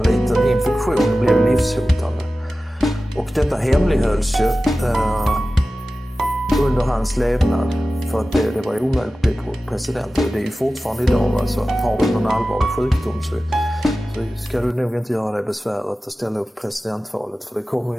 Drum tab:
RD |xxxxxxxxxxxx|xxxxxxxxxxxx|xxxxxxxxxxxx|xxxxxxxxxxxx|
SD |---o-----o--|---o-----o--|---o-o---o--|---o--o--o--|
BD |o----oo----o|o----oo-----|o----oo-----|o----oo-----|